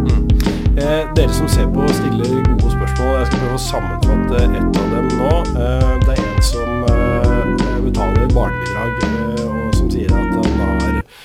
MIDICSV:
0, 0, Header, 1, 5, 480
1, 0, Start_track
1, 0, Tempo, 714286
1, 784, Time_signature, 4, 2, 24, 8
1, 7399, End_track
2, 0, Start_track
2, 0, Title_t, "Muted trumpet"
2, 0, Program_c, 0, 59
2, 551, Note_on_c, 0, 63, 83
2, 793, Note_on_c, 0, 64, 96
2, 803, Note_off_c, 0, 63, 0
2, 1167, Note_on_c, 0, 67, 91
2, 1177, Note_off_c, 0, 64, 0
2, 1465, Note_off_c, 0, 67, 0
2, 1469, Note_on_c, 0, 68, 66
2, 1500, Note_on_c, 0, 69, 85
2, 1510, Note_off_c, 0, 68, 0
2, 1738, Note_on_c, 0, 67, 97
2, 1748, Note_off_c, 0, 69, 0
2, 2457, Note_on_c, 0, 65, 83
2, 2467, Note_off_c, 0, 67, 0
2, 2697, Note_on_c, 0, 63, 96
2, 2707, Note_off_c, 0, 65, 0
2, 2909, Note_on_c, 0, 64, 62
2, 2919, Note_off_c, 0, 63, 0
2, 2938, Note_on_c, 0, 65, 86
2, 2948, Note_off_c, 0, 64, 0
2, 3177, Note_on_c, 0, 69, 98
2, 3187, Note_off_c, 0, 65, 0
2, 3730, Note_off_c, 0, 69, 0
2, 3901, Note_on_c, 0, 72, 85
2, 4126, Note_off_c, 0, 72, 0
2, 4135, Note_on_c, 0, 72, 103
2, 4377, Note_on_c, 0, 74, 98
2, 4388, Note_off_c, 0, 72, 0
2, 4619, Note_on_c, 0, 73, 109
2, 4629, Note_off_c, 0, 74, 0
2, 4864, Note_on_c, 0, 71, 101
2, 4874, Note_off_c, 0, 73, 0
2, 5098, Note_off_c, 0, 71, 0
2, 5102, Note_on_c, 0, 71, 103
2, 5209, Note_off_c, 0, 71, 0
2, 5341, Note_on_c, 0, 69, 95
2, 5584, Note_on_c, 0, 71, 108
2, 5594, Note_off_c, 0, 69, 0
2, 6270, Note_off_c, 0, 71, 0
2, 6270, Note_on_c, 0, 71, 70
2, 6303, Note_on_c, 0, 72, 96
2, 6313, Note_off_c, 0, 71, 0
2, 6613, Note_off_c, 0, 72, 0
2, 6783, Note_on_c, 0, 70, 97
2, 7007, Note_off_c, 0, 70, 0
2, 7023, Note_on_c, 0, 70, 94
2, 7399, Note_off_c, 0, 70, 0
2, 7399, End_track
3, 0, Start_track
3, 0, Title_t, "Tine electric piano"
3, 0, Program_c, 1, 4
3, 0, Note_on_c, 1, 52, 73
3, 0, Note_on_c, 1, 58, 70
3, 0, Note_on_c, 1, 60, 66
3, 0, Note_on_c, 1, 63, 66
3, 0, Note_on_c, 1, 68, 83
3, 596, Note_off_c, 1, 52, 0
3, 599, Note_off_c, 1, 58, 0
3, 602, Note_off_c, 1, 60, 0
3, 605, Note_off_c, 1, 63, 0
3, 609, Note_off_c, 1, 68, 0
3, 774, Note_on_c, 1, 53, 73
3, 777, Note_on_c, 1, 57, 63
3, 785, Note_on_c, 1, 60, 61
3, 790, Note_on_c, 1, 64, 67
3, 798, Note_on_c, 1, 67, 79
3, 964, Note_off_c, 1, 53, 0
3, 966, Note_off_c, 1, 57, 0
3, 970, Note_off_c, 1, 60, 0
3, 972, Note_off_c, 1, 64, 0
3, 977, Note_off_c, 1, 67, 0
3, 1014, Note_on_c, 1, 53, 73
3, 1018, Note_on_c, 1, 57, 66
3, 1025, Note_on_c, 1, 60, 65
3, 1032, Note_on_c, 1, 64, 63
3, 1036, Note_on_c, 1, 67, 77
3, 1121, Note_off_c, 1, 53, 0
3, 1124, Note_off_c, 1, 57, 0
3, 1127, Note_off_c, 1, 60, 0
3, 1130, Note_off_c, 1, 64, 0
3, 1133, Note_off_c, 1, 67, 0
3, 1155, Note_on_c, 1, 53, 69
3, 1162, Note_on_c, 1, 57, 67
3, 1167, Note_on_c, 1, 60, 62
3, 1175, Note_on_c, 1, 64, 69
3, 1179, Note_on_c, 1, 67, 77
3, 1850, Note_off_c, 1, 53, 0
3, 1854, Note_off_c, 1, 57, 0
3, 1856, Note_off_c, 1, 60, 0
3, 1860, Note_off_c, 1, 64, 0
3, 1862, Note_off_c, 1, 67, 0
3, 2697, Note_on_c, 1, 53, 67
3, 2703, Note_on_c, 1, 57, 63
3, 2709, Note_on_c, 1, 60, 65
3, 2715, Note_on_c, 1, 63, 62
3, 2721, Note_on_c, 1, 67, 77
3, 2886, Note_off_c, 1, 53, 0
3, 2889, Note_off_c, 1, 57, 0
3, 2892, Note_off_c, 1, 60, 0
3, 2895, Note_off_c, 1, 63, 0
3, 2898, Note_off_c, 1, 67, 0
3, 2937, Note_on_c, 1, 53, 71
3, 2941, Note_on_c, 1, 57, 63
3, 2945, Note_on_c, 1, 60, 65
3, 2953, Note_on_c, 1, 63, 63
3, 2959, Note_on_c, 1, 67, 73
3, 3043, Note_off_c, 1, 53, 0
3, 3045, Note_off_c, 1, 57, 0
3, 3047, Note_off_c, 1, 60, 0
3, 3051, Note_off_c, 1, 63, 0
3, 3054, Note_off_c, 1, 67, 0
3, 3076, Note_on_c, 1, 53, 75
3, 3082, Note_on_c, 1, 57, 65
3, 3087, Note_on_c, 1, 60, 62
3, 3092, Note_on_c, 1, 63, 66
3, 3099, Note_on_c, 1, 65, 64
3, 3128, Note_off_c, 1, 65, 0
3, 3142, Note_on_c, 1, 67, 79
3, 3771, Note_off_c, 1, 53, 0
3, 3774, Note_off_c, 1, 57, 0
3, 3776, Note_off_c, 1, 60, 0
3, 3779, Note_off_c, 1, 63, 0
3, 3804, Note_off_c, 1, 67, 0
3, 4613, Note_on_c, 1, 55, 73
3, 4620, Note_on_c, 1, 59, 59
3, 4626, Note_on_c, 1, 62, 66
3, 4632, Note_on_c, 1, 64, 64
3, 4638, Note_on_c, 1, 66, 73
3, 4804, Note_off_c, 1, 55, 0
3, 4808, Note_off_c, 1, 59, 0
3, 4810, Note_off_c, 1, 62, 0
3, 4814, Note_off_c, 1, 64, 0
3, 4817, Note_off_c, 1, 66, 0
3, 4849, Note_on_c, 1, 55, 66
3, 4855, Note_on_c, 1, 59, 63
3, 4861, Note_on_c, 1, 62, 64
3, 4867, Note_on_c, 1, 64, 63
3, 4871, Note_on_c, 1, 66, 76
3, 4959, Note_off_c, 1, 55, 0
3, 4962, Note_off_c, 1, 59, 0
3, 4965, Note_off_c, 1, 62, 0
3, 4968, Note_off_c, 1, 64, 0
3, 4970, Note_off_c, 1, 66, 0
3, 4993, Note_on_c, 1, 54, 57
3, 5002, Note_on_c, 1, 59, 67
3, 5007, Note_on_c, 1, 62, 68
3, 5010, Note_on_c, 1, 64, 63
3, 5019, Note_on_c, 1, 66, 78
3, 5035, Note_off_c, 1, 54, 0
3, 5036, Note_on_c, 1, 55, 69
3, 5694, Note_off_c, 1, 59, 0
3, 5696, Note_off_c, 1, 62, 0
3, 5698, Note_off_c, 1, 64, 0
3, 5702, Note_off_c, 1, 66, 0
3, 5711, Note_off_c, 1, 55, 0
3, 6532, Note_on_c, 1, 54, 65
3, 6538, Note_on_c, 1, 58, 64
3, 6543, Note_on_c, 1, 61, 64
3, 6550, Note_on_c, 1, 63, 64
3, 6555, Note_on_c, 1, 65, 77
3, 6724, Note_off_c, 1, 54, 0
3, 6726, Note_off_c, 1, 58, 0
3, 6729, Note_off_c, 1, 61, 0
3, 6733, Note_off_c, 1, 63, 0
3, 6735, Note_off_c, 1, 65, 0
3, 6771, Note_on_c, 1, 54, 73
3, 6776, Note_on_c, 1, 58, 62
3, 6783, Note_on_c, 1, 61, 62
3, 6790, Note_on_c, 1, 63, 66
3, 6795, Note_on_c, 1, 65, 77
3, 6880, Note_off_c, 1, 54, 0
3, 6882, Note_off_c, 1, 58, 0
3, 6886, Note_off_c, 1, 61, 0
3, 6889, Note_off_c, 1, 63, 0
3, 6892, Note_off_c, 1, 65, 0
3, 6911, Note_on_c, 1, 54, 71
3, 6917, Note_on_c, 1, 58, 64
3, 6923, Note_on_c, 1, 61, 66
3, 6928, Note_on_c, 1, 63, 68
3, 6934, Note_on_c, 1, 65, 78
3, 7399, Note_off_c, 1, 54, 0
3, 7399, Note_off_c, 1, 58, 0
3, 7399, Note_off_c, 1, 61, 0
3, 7399, Note_off_c, 1, 63, 0
3, 7399, Note_off_c, 1, 65, 0
3, 7399, End_track
4, 0, Start_track
4, 0, Title_t, "Upright bass"
4, 0, Program_c, 2, 32
4, 0, Note_on_c, 2, 36, 97
4, 279, Note_off_c, 2, 36, 0
4, 300, Note_on_c, 2, 28, 91
4, 758, Note_off_c, 2, 28, 0
4, 782, Note_on_c, 2, 29, 99
4, 1239, Note_off_c, 2, 29, 0
4, 1262, Note_on_c, 2, 33, 89
4, 1719, Note_off_c, 2, 33, 0
4, 1745, Note_on_c, 2, 36, 96
4, 2201, Note_off_c, 2, 36, 0
4, 2229, Note_on_c, 2, 28, 95
4, 2683, Note_off_c, 2, 28, 0
4, 2709, Note_on_c, 2, 29, 96
4, 3163, Note_off_c, 2, 29, 0
4, 3187, Note_on_c, 2, 31, 86
4, 3642, Note_off_c, 2, 31, 0
4, 3670, Note_on_c, 2, 36, 80
4, 4123, Note_off_c, 2, 36, 0
4, 4148, Note_on_c, 2, 27, 81
4, 4602, Note_off_c, 2, 27, 0
4, 4624, Note_on_c, 2, 28, 99
4, 5080, Note_off_c, 2, 28, 0
4, 5101, Note_on_c, 2, 31, 86
4, 5559, Note_off_c, 2, 31, 0
4, 5576, Note_on_c, 2, 35, 81
4, 6036, Note_off_c, 2, 35, 0
4, 6060, Note_on_c, 2, 38, 85
4, 6518, Note_off_c, 2, 38, 0
4, 6539, Note_on_c, 2, 39, 95
4, 6998, Note_off_c, 2, 39, 0
4, 7024, Note_on_c, 2, 37, 89
4, 7399, Note_off_c, 2, 37, 0
4, 7399, End_track
5, 0, Start_track
5, 0, Title_t, "Drums"
5, 63, Note_on_c, 9, 42, 69
5, 64, Note_on_c, 9, 36, 86
5, 130, Note_off_c, 9, 42, 0
5, 131, Note_off_c, 9, 36, 0
5, 200, Note_on_c, 9, 36, 90
5, 267, Note_off_c, 9, 36, 0
5, 297, Note_on_c, 9, 42, 78
5, 312, Note_on_c, 9, 38, 115
5, 365, Note_off_c, 9, 42, 0
5, 379, Note_off_c, 9, 38, 0
5, 442, Note_on_c, 9, 36, 97
5, 509, Note_off_c, 9, 36, 0
5, 541, Note_on_c, 9, 42, 74
5, 608, Note_off_c, 9, 42, 0
5, 781, Note_on_c, 9, 42, 89
5, 784, Note_on_c, 9, 36, 105
5, 848, Note_off_c, 9, 42, 0
5, 851, Note_off_c, 9, 36, 0
5, 1026, Note_on_c, 9, 36, 89
5, 1027, Note_on_c, 9, 42, 72
5, 1093, Note_off_c, 9, 36, 0
5, 1094, Note_off_c, 9, 42, 0
5, 1263, Note_on_c, 9, 42, 82
5, 1277, Note_on_c, 9, 38, 113
5, 1330, Note_off_c, 9, 42, 0
5, 1344, Note_off_c, 9, 38, 0
5, 1507, Note_on_c, 9, 42, 76
5, 1574, Note_off_c, 9, 42, 0
5, 1647, Note_on_c, 9, 36, 79
5, 1714, Note_off_c, 9, 36, 0
5, 1742, Note_on_c, 9, 36, 99
5, 1751, Note_on_c, 9, 42, 78
5, 1810, Note_off_c, 9, 36, 0
5, 1818, Note_off_c, 9, 42, 0
5, 1989, Note_on_c, 9, 42, 72
5, 2057, Note_off_c, 9, 42, 0
5, 2226, Note_on_c, 9, 42, 77
5, 2241, Note_on_c, 9, 38, 109
5, 2294, Note_off_c, 9, 42, 0
5, 2308, Note_off_c, 9, 38, 0
5, 2467, Note_on_c, 9, 42, 68
5, 2535, Note_off_c, 9, 42, 0
5, 2706, Note_on_c, 9, 42, 90
5, 2707, Note_on_c, 9, 36, 108
5, 2773, Note_off_c, 9, 42, 0
5, 2775, Note_off_c, 9, 36, 0
5, 2947, Note_on_c, 9, 42, 73
5, 2948, Note_on_c, 9, 36, 79
5, 3015, Note_off_c, 9, 36, 0
5, 3015, Note_off_c, 9, 42, 0
5, 3183, Note_on_c, 9, 42, 82
5, 3197, Note_on_c, 9, 38, 109
5, 3251, Note_off_c, 9, 42, 0
5, 3264, Note_off_c, 9, 38, 0
5, 3427, Note_on_c, 9, 42, 78
5, 3494, Note_off_c, 9, 42, 0
5, 3567, Note_on_c, 9, 36, 81
5, 3634, Note_off_c, 9, 36, 0
5, 3662, Note_on_c, 9, 42, 81
5, 3729, Note_off_c, 9, 42, 0
5, 3904, Note_on_c, 9, 42, 67
5, 3906, Note_on_c, 9, 36, 85
5, 3971, Note_off_c, 9, 42, 0
5, 3973, Note_off_c, 9, 36, 0
5, 4043, Note_on_c, 9, 36, 91
5, 4055, Note_on_c, 9, 38, 32
5, 4110, Note_off_c, 9, 36, 0
5, 4123, Note_off_c, 9, 38, 0
5, 4140, Note_on_c, 9, 42, 78
5, 4154, Note_on_c, 9, 38, 113
5, 4207, Note_off_c, 9, 42, 0
5, 4222, Note_off_c, 9, 38, 0
5, 4286, Note_on_c, 9, 36, 94
5, 4353, Note_off_c, 9, 36, 0
5, 4386, Note_on_c, 9, 42, 71
5, 4453, Note_off_c, 9, 42, 0
5, 4621, Note_on_c, 9, 42, 87
5, 4625, Note_on_c, 9, 36, 110
5, 4689, Note_off_c, 9, 42, 0
5, 4693, Note_off_c, 9, 36, 0
5, 4866, Note_on_c, 9, 36, 83
5, 4868, Note_on_c, 9, 42, 72
5, 4933, Note_off_c, 9, 36, 0
5, 4935, Note_off_c, 9, 42, 0
5, 5097, Note_on_c, 9, 42, 82
5, 5110, Note_on_c, 9, 38, 114
5, 5164, Note_off_c, 9, 42, 0
5, 5178, Note_off_c, 9, 38, 0
5, 5341, Note_on_c, 9, 42, 78
5, 5408, Note_off_c, 9, 42, 0
5, 5481, Note_on_c, 9, 36, 73
5, 5548, Note_off_c, 9, 36, 0
5, 5575, Note_on_c, 9, 36, 92
5, 5578, Note_on_c, 9, 42, 83
5, 5643, Note_off_c, 9, 36, 0
5, 5645, Note_off_c, 9, 42, 0
5, 5818, Note_on_c, 9, 42, 69
5, 5885, Note_off_c, 9, 42, 0
5, 6052, Note_on_c, 9, 42, 74
5, 6067, Note_on_c, 9, 38, 115
5, 6119, Note_off_c, 9, 42, 0
5, 6134, Note_off_c, 9, 38, 0
5, 6298, Note_on_c, 9, 42, 67
5, 6365, Note_off_c, 9, 42, 0
5, 6538, Note_on_c, 9, 42, 93
5, 6540, Note_on_c, 9, 36, 103
5, 6605, Note_off_c, 9, 42, 0
5, 6607, Note_off_c, 9, 36, 0
5, 6779, Note_on_c, 9, 42, 69
5, 6780, Note_on_c, 9, 36, 84
5, 6846, Note_off_c, 9, 42, 0
5, 6847, Note_off_c, 9, 36, 0
5, 7011, Note_on_c, 9, 42, 84
5, 7025, Note_on_c, 9, 38, 115
5, 7078, Note_off_c, 9, 42, 0
5, 7092, Note_off_c, 9, 38, 0
5, 7257, Note_on_c, 9, 42, 77
5, 7324, Note_off_c, 9, 42, 0
5, 7399, End_track
0, 0, End_of_file